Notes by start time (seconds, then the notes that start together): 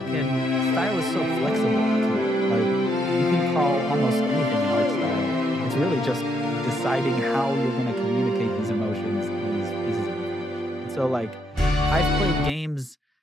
Already playing: C3 C4 E5
0.00 E4 G4
0.05 C3 C4 G4 E5 G5
0.40 E4
0.75 A4
1.09 E3 E4 G4
1.44 A3 D4 G4 A4 C5
1.83 F4
2.16 G3 E4 G4 B4 G5
2.51 E4
2.70 C3
2.80 C4
2.84 F3 F4 C5 F5
2.88 C4 F4 A4 A5
3.23 A5
3.57 A3 A4 D5 F5 C6
3.92 A3 A4
4.27 D4 G4 D5 F5
4.65 F4
4.99 E3 C4 E4 A4 C5 E5
5.37 G4
5.55 A#2
5.59 A#3
5.64 D4
5.68 D3 A#3 D4 F4 A#4 F5 A#5
5.73 A#3
6.08 A#3
6.42 D4 F4 A#4 A#5
6.78 F3 C4 F4
7.16 A#3 A#4 D5 A5
7.54 A4
7.89 G3 A#3 G4 A#4 D5 A#5
8.26 C5
8.45 G2
8.50 B3
8.55 D4
8.59 F3 G3 D4 F4 G4 D5 G5
8.63 B3
11.57 D2 D3 F#4 D5 F#5, concert bass drum, crash
11.82 D4
11.95 B4
12.07 E4
12.30 D4 A4